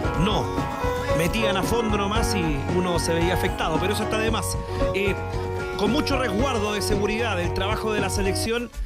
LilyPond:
<<
  \new Staff \with { instrumentName = "Upright piano" } { \time 4/4 \key fis \mixolydian \tempo 4 = 113 ais'4. b'8 \tuplet 3/2 { cis''4 cis''8~ cis''8 gis'4 } | ais'2. r4 | r4 cis''8 ais'4 ais'8 ais'8 fis'8 | gis'8 fis'2 r4. | }
  \new Staff \with { instrumentName = "Clean electric guitar" } { \time 4/4 \key fis \mixolydian <gis' b'>8 <fis' ais'>8 <e' gis'>8 <gis' b'>8 <gis' b'>8 <fis' ais'>4 <e' gis'>8 | <fis' ais'>8 <e' gis'>8 <cis' fis'>8 <fis' ais'>8 <fis' ais'>8 <e' gis'>4 <dis' fis'>8 | <ais' cis''>8. <fis' ais'>8. <e' gis'>8 <fis' ais'>4 <fis' ais'>8 <dis' fis'>8 | <ais' cis''>8. <fis' ais'>8. <e' gis'>8 <fis' ais'>4 <fis' ais'>8 <dis' fis'>8 | }
  \new Staff \with { instrumentName = "Transistor combo organ" } { \time 4/4 \key fis \mixolydian <b cis' e'>8 r8 <cis' e' ais'>8 r8 <cis' e' b'>8 r8 <cis' e' b'>8 r8 | <ais fis' gis'>8 r8 <ais fis' ais'>8 ais''8 <ais fis' gis' gis''>8 fis''8 <ais fis' gis' dis''>8 cis''8 | r1 | r1 | }
  \new Staff \with { instrumentName = "Overdriven electric guitar" } { \time 4/4 \key fis \mixolydian <e b cis' gis'>8 <b cis' gis'>8 <e b cis' gis'>8 <b cis' gis'>8 <e b cis' gis'>8 <b cis' gis'>8 <e b cis' gis'>8 <b cis' gis'>8 | <fis ais cis' gis'>8 <ais cis' gis'>8 <fis ais cis' gis'>8 <ais cis' gis'>8 <fis ais cis' gis'>8 <ais cis' gis'>8 <fis ais cis' gis'>8 <ais cis' gis'>8 | r1 | r1 | }
  \new Staff \with { instrumentName = "Fingered electric bass" } { \clef bass \time 4/4 \key fis \mixolydian e,,8 r16 e,,8 r16 e,,8 e,,8 b,,8 e,,8 e,,8 | fis,,8 r16 fis,,8 r16 fis,,8 fis,,8 cis,8 fis,,8 e,,8 | fis,,8 r16 fis,,8 r16 fis,,8 fis,,8 cis,8 fis,,8 e,,8 | fis,,8 r16 fis,,8 r16 fis,,8 fis,,8 cis,8 fis,,8 fis,,8 | }
  \new DrumStaff \with { instrumentName = "Drums" } \drummode { \time 4/4 <hh bd>8 <hh bd>8 <hh sn>8 <hh bd>8 <hh bd>8 hh8 <hh sn>8 <hh bd>8 | <hh bd>8 hh8 <hh sn>8 <hh bd sn>8 <hh bd>8 <hh bd>8 <hh sn>8 hh8 | <hh bd>8 <hh bd>8 <hh sn>8 <hh bd>8 <hh bd>8 hh8 <hh sn>8 <hh bd>8 | <hh bd>8 hh8 <hh sn>8 hh8 <hh bd>8 <hh bd>8 <hh sn>8 hh8 | }
>>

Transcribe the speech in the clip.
no. Metían a fondo nomás y uno se veía afectado, pero eso está de más. Eh, con mucho resguardo de seguridad, el trabajo de la selección